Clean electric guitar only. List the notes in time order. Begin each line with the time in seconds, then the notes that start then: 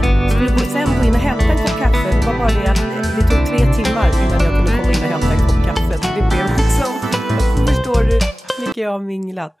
0.03 B3
0.31 B3
1.09 A3
1.39 A3
1.94 B3
2.48 A3
3.30 D4
3.85 C4
4.40 D4
4.68 B3
5.41 A3
5.77 A4
6.04 F#4
6.31 G4
6.59 A4
7.14 B4
7.68 C5
8.22 D5
8.50 C5